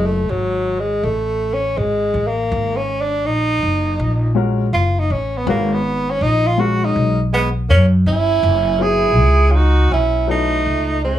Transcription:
0.00 0.25 F#1 loud
0.06 0.31 A3 medium
0.29 0.99 G#1 loud
0.29 0.81 F#3 medium
0.80 1.06 G#3 medium
1.03 1.74 A1 medium
1.03 1.55 A3 loud
1.54 1.79 C#4 medium
1.77 2.12 G#1 medium
1.77 2.29 G#3 loud
2.14 2.49 A1 medium
2.27 2.78 A#3 loud
2.52 3.26 G#1 loud
2.76 3.03 C#4 loud
3.01 3.27 D4 loud
3.26 3.61 A#1 loud
3.26 4.37 D#4 loud
3.63 3.98 F#1 medium
3.99 4.70 A#1 loud
4.35 4.65 G#3 medium
4.35 4.65 C#4 medium
4.35 4.66 F#4 medium
4.35 4.66 A#4 medium
4.73 5.08 F#1 loud
4.73 5.01 F4 medium
4.99 5.13 D#4 medium
5.10 5.45 A1 medium
5.10 5.39 C#4 medium
5.37 5.49 B3 medium
5.46 6.17 G#1 loud
5.46 5.76 G#3 medium
5.46 5.75 A#3 loud
5.46 5.77 C#4 medium
5.46 5.77 F#4 medium
5.46 5.77 B4 medium
5.74 6.12 B3 medium
6.10 6.24 C#4 loud
6.21 6.92 A#1 medium
6.21 6.48 D#4 loud
6.47 6.61 F4 loud
6.57 7.14 G#3 medium
6.57 7.15 C#4 medium
6.57 7.15 F#4 medium
6.57 6.86 F#4 loud
6.57 7.16 A#4 medium
6.85 7.21 D#4 medium
6.96 7.71 B1 medium
7.33 7.49 G#3 medium
7.33 7.50 B3 medium
7.69 8.05 F#2 loud
7.69 7.85 A#3 medium
7.69 7.86 C#4 medium
8.06 8.42 G1 loud
8.06 8.83 C#4 medium
8.06 8.83 E4 loud
8.43 9.17 F#1 loud
8.79 9.09 F#3 medium
8.79 9.10 B3 medium
8.79 9.10 E4 medium
8.79 9.51 E4 medium
8.79 9.11 G#4 medium
8.79 9.53 G#4 loud
9.17 9.88 C#2 medium
9.49 9.55 C#4 medium
9.49 9.58 F4 medium
9.54 9.91 D#4 medium
9.54 9.93 F#4 loud
9.91 10.62 B1 loud
9.91 10.26 C#4 medium
9.91 10.27 E4 loud
10.27 10.58 F#3 medium
10.27 10.99 A3 medium
10.27 10.58 B3 medium
10.27 11.00 D#4 loud
10.27 10.58 E4 medium
10.27 10.59 A4 medium
10.66 11.19 C#2 medium
11.04 11.19 A3 medium
11.04 11.19 C#4 loud

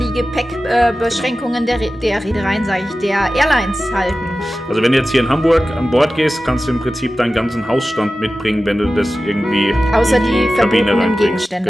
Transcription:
0.00 0.66 B1 medium
0.00 0.12 D#4 medium
0.00 0.54 D#5 medium
0.21 0.41 E4 medium
0.52 0.91 F#4 medium
0.52 0.83 E5 medium
0.81 1.55 E2 medium
0.81 2.01 D#5 medium
1.11 1.31 E4 medium
1.41 1.61 D#4 medium
1.71 2.20 B1 medium
1.71 1.91 E4 medium
2.00 2.20 D#4 medium
2.30 3.05 E2 medium
2.30 2.70 B3 medium
2.30 2.86 B4 medium
2.90 3.10 F#4 medium
2.90 3.81 D#5 loud
3.19 3.94 G#1 medium
3.19 3.39 E4 medium
3.49 3.69 E4 medium
3.79 4.19 F#4 medium
3.79 3.96 E5 medium
3.94 4.55 B4 medium
4.09 4.83 E2 medium
4.39 4.59 G#4 medium
4.53 5.44 D#5 medium
4.68 4.88 F#4 medium
4.97 5.47 G#1 medium
4.97 5.18 E4 medium
5.27 5.47 D#4 medium
5.42 5.58 E5 medium
5.57 6.31 E2 medium
5.57 5.97 D#4 medium
5.57 6.08 G#4 medium
6.09 6.19 C#5 soft
6.16 6.36 E4 medium
6.16 6.48 B4 medium
6.46 7.20 B1 medium
6.46 6.66 D#4 medium
6.46 7.09 D#5 medium
6.75 6.96 E4 medium
7.05 7.45 F#4 medium
7.28 7.37 F#5 medium
7.35 8.09 E2 medium
7.35 8.54 E5 loud
7.64 7.85 E4 medium
7.94 8.14 D#4 medium
8.24 8.74 B1 medium
8.24 8.44 E4 medium
8.54 8.74 D#4 medium
8.83 9.58 E2 medium
8.83 11.46 E3 medium
8.83 11.46 G#3 medium
8.83 9.23 B3 medium
8.83 11.46 D#4 medium
8.83 9.16 G#4 medium
9.15 9.45 A4 medium
9.42 9.62 F#4 medium
9.42 10.31 B4 loud
9.72 10.46 B1 medium
9.72 9.92 E4 medium
10.02 10.22 E4 medium
10.31 10.71 F#4 medium
10.31 10.62 C#5 medium
10.60 11.34 E2 medium
10.60 11.46 B4 medium
10.90 11.10 G#4 medium
11.20 11.40 F#4 medium

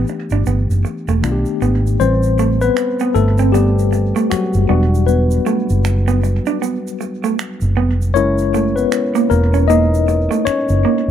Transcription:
0.00 1.17 E3 medium
0.00 1.18 A3 medium
0.00 1.19 B3 medium
0.00 1.20 D4 medium
0.00 1.21 G4 medium
0.07 muted clean electric guitar stroke soft
0.07 shaker soft
0.30 0.44 G1 medium
0.30 0.42 D4 medium
0.30 shaker soft
0.46 0.67 G1 medium
0.46 0.63 B3 medium
0.46 shaker medium
0.70 0.83 F#1 medium
0.70 shaker soft
0.85 muted clean electric guitar stroke soft
0.85 shaker soft
1.08 1.21 E1 medium
1.08 1.19 A3 medium
1.08 shaker soft
1.22 1.44 B1 medium
1.22 1.99 D#3 medium
1.22 1.99 A3 medium
1.22 2.00 B3 medium
1.22 2.00 D4 medium
1.22 1.32 F4 medium
1.22 finger snap medium
1.22 shaker medium
1.32 2.04 G4 medium
1.46 shaker soft
1.62 1.96 G#1 medium
1.62 1.78 B3 medium
1.62 shaker soft
1.87 shaker soft
2.00 2.69 A1 loud
2.00 2.54 G3 medium
2.00 2.58 C4 medium
2.00 2.54 B4 soft
2.00 2.63 C5 loud
2.00 shaker medium
2.23 shaker soft
2.39 2.55 A3 medium
2.39 shaker medium
2.61 3.12 B3 medium
2.61 3.17 B4 loud
2.61 shaker soft
2.77 finger snap medium
2.77 shaker medium
3.00 3.11 B3 medium
3.00 shaker soft
3.14 4.11 G1 medium
3.14 3.52 A3 medium
3.14 3.54 A4 medium
3.14 muted clean electric guitar stroke soft
3.14 shaker soft
3.38 3.49 C4 medium
3.38 shaker soft
3.52 4.27 G3 medium
3.52 3.70 B3 medium
3.52 4.26 G4 medium
3.52 shaker medium
3.79 shaker soft
3.93 muted clean electric guitar stroke soft
3.93 shaker soft
4.16 4.26 A3 medium
4.16 shaker medium
4.30 5.04 F#3 medium
4.30 4.69 F#4 medium
4.30 finger snap medium
4.30 muted fingered electric bass stroke soft
4.30 shaker medium
4.53 4.68 F#1 medium
4.53 shaker soft
4.69 5.38 E1 loud
4.69 7.73 G3 medium
4.69 4.85 B3 medium
4.69 7.73 D4 medium
4.69 7.73 F#4 medium
4.95 shaker soft
5.07 6.58 B3 medium
5.07 6.57 B4 medium
5.07 shaker medium
5.31 shaker soft
5.46 5.62 A3 medium
5.46 shaker medium
5.69 6.38 F#1 medium
5.69 shaker soft
5.85 finger snap medium
5.85 shaker medium
6.08 6.18 B3 medium
6.08 shaker medium
6.23 muted clean electric guitar stroke soft
6.23 shaker soft
6.46 6.57 D4 medium
6.46 shaker soft
6.62 6.78 B3 medium
6.62 shaker medium
6.87 shaker soft
7.01 muted clean electric guitar stroke soft
7.01 shaker soft
7.24 7.34 A3 medium
7.24 shaker medium
7.39 finger snap medium
7.39 shaker medium
7.61 7.78 F#1 loud
7.61 shaker soft
7.77 8.16 F1 medium
7.77 7.93 B3 medium
8.02 shaker soft
8.14 8.84 F#1 loud
8.14 9.26 G#3 medium
8.14 8.73 C#4 medium
8.14 9.27 E4 medium
8.14 9.27 A#4 medium
8.14 8.78 C#5 loud
8.14 shaker medium
8.38 shaker soft
8.54 8.70 A3 medium
8.54 shaker soft
8.76 9.27 B3 medium
8.76 9.26 B4 loud
8.76 shaker soft
8.92 finger snap medium
8.92 shaker medium
9.15 9.26 A#3 medium
9.15 shaker medium
9.30 10.27 E1 loud
9.30 9.67 A#3 medium
9.30 9.70 A#4 loud
9.30 muted clean electric guitar stroke soft
9.30 shaker soft
9.54 9.64 C#4 medium
9.54 shaker soft
9.68 9.86 A#3 medium
9.68 10.42 D#4 medium
9.68 10.48 D#5 loud
9.68 shaker medium
9.94 shaker medium
10.08 muted clean electric guitar stroke soft
10.08 shaker soft
10.31 10.41 A3 medium
10.31 shaker medium
10.45 11.11 C#4 medium
10.45 11.11 C#5 medium
10.45 finger snap medium
10.45 muted fingered electric bass stroke soft
10.45 shaker medium
10.69 10.83 F#1 loud
10.69 shaker soft
10.85 11.01 A#3 medium

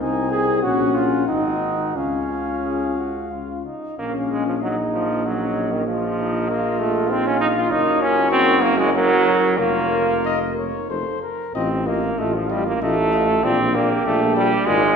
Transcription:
0.00 0.65 C2 medium
0.00 0.65 C4 medium
0.00 0.59 D#4 medium
0.00 0.30 D#4 medium
0.00 0.64 G#5 medium
0.31 0.62 G#4 medium
0.62 1.28 A#1 medium
0.62 1.27 C#4 medium
0.62 0.97 F#4 medium
0.62 1.28 F#5 medium
0.95 1.27 F4 medium
1.27 1.95 G#1 medium
1.27 1.94 C4 medium
1.27 1.98 D#4 medium
1.27 1.97 D#4 medium
1.27 1.97 F#5 medium
1.95 3.62 C#2 medium
1.95 2.56 C#4 medium
1.95 3.66 C#4 medium
1.95 3.65 F4 medium
1.95 3.66 F5 medium
2.63 2.99 G#4 medium
2.97 3.32 F#4 medium
3.31 3.65 F4 medium
3.66 3.98 D#4 soft
3.99 7.68 A#1 medium
3.99 4.13 A#3 medium
3.99 4.58 C#4 medium
3.99 4.63 F5 medium
4.30 4.46 G#3 medium
4.47 4.54 F3 medium
4.61 4.77 F#3 medium
4.61 5.85 D#4 medium
4.61 5.24 D#4 medium
4.61 5.86 D#5 medium
4.94 5.27 F3 medium
5.25 5.74 F#3 medium
5.25 5.89 C#4 medium
5.72 5.87 D#3 medium
5.87 6.51 F3 medium
5.87 6.48 F4 medium
5.87 6.18 F4 medium
5.87 7.13 D#5 medium
6.19 6.49 D#4 medium
6.49 6.82 A#3 loud
6.49 7.12 F4 medium
6.49 8.29 F4 medium
6.80 7.12 A3 medium
7.10 7.28 C4 loud
7.10 7.71 D#4 medium
7.10 7.70 F5 medium
7.27 7.40 C#4 medium
7.41 7.48 D#4 loud
7.57 7.72 F4 loud
7.71 9.55 F#1 medium
7.71 8.03 D#4 loud
7.71 8.91 A#4 medium
7.71 8.90 C#5 medium
8.02 8.31 C#4 loud
8.31 8.64 C4 loud
8.31 8.93 F#4 medium
8.63 8.80 A#3 loud
8.78 8.93 G#3 loud
8.94 9.60 F#3 loud
8.94 9.58 A#4 medium
8.94 9.58 A#4 loud
8.94 9.57 C#5 medium
9.58 10.72 F1 medium
9.58 10.89 A#3 loud
9.58 11.19 F4 medium
9.58 10.87 A#4 medium
9.58 10.08 C#5 medium
10.25 10.39 D#5 medium
10.58 10.89 C#5 medium
10.89 11.04 F1 medium
10.89 11.22 A4 medium
10.89 11.22 C5 medium
11.22 11.54 A#4 medium
11.55 12.11 A1 medium
11.55 11.88 C4 medium
11.55 11.69 F4 medium
11.55 11.69 D#5 medium
11.86 12.20 A#3 medium
11.86 12.01 F4 medium
11.86 12.01 D#5 medium
12.18 12.74 A1 medium
12.18 12.37 A3 medium
12.18 12.33 F4 medium
12.18 12.84 F4 medium
12.18 12.33 D#5 medium
12.35 12.52 F3 medium
12.50 12.66 G3 medium
12.50 12.64 F4 medium
12.50 12.64 D#5 medium
12.67 12.82 A#3 medium
12.82 13.37 A1 medium
12.82 13.46 A3 loud
12.82 13.15 D#4 medium
12.82 12.96 F4 medium
12.82 12.96 D#5 medium
13.12 13.44 F4 medium
13.12 13.27 F4 medium
13.12 13.26 D#5 medium
13.44 13.99 A#1 medium
13.44 13.76 C4 loud
13.44 13.58 F4 medium
13.44 14.69 G4 medium
13.44 13.58 D5 medium
13.75 14.07 A#3 medium
13.75 13.90 F4 medium
13.75 13.89 D5 medium
14.06 14.60 A#1 medium
14.06 14.36 A3 loud
14.06 14.20 F4 medium
14.06 14.20 D5 medium
14.36 14.69 G3 loud
14.36 14.51 F4 medium
14.36 14.50 D5 medium
14.67 14.95 G#1 medium
14.67 14.95 G#3 loud
14.67 14.95 F4 loud
14.67 14.81 A#4 medium
14.67 14.80 D5 medium

